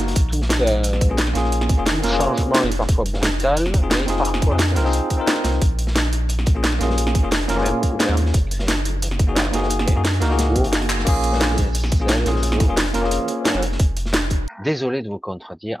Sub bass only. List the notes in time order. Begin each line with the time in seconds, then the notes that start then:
Already playing: F#1
0.16 A#1
1.35 A#1
1.78 F1
2.04 F1
2.64 F1
2.89 F1
4.08 F1
4.51 F2
4.76 C2
5.44 C2
5.62 A#1
6.81 A#1
7.24 F1
7.49 F1
8.09 D#2
8.34 F#1
9.53 F#1
9.96 F#2
10.21 C#2
10.56 A#1
10.64 F#1
11.07 A#1
12.26 A#1
12.69 F1
12.94 F1
13.54 F1
13.80 F1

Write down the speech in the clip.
Tout, euh, tout changement est parfois brutal, mais parfois intéressant quand même. Oui, le même gouverne et crée des individus. Ok, Hugo, euh, DSL, je vous, euh, euh, désolé de vous contredire.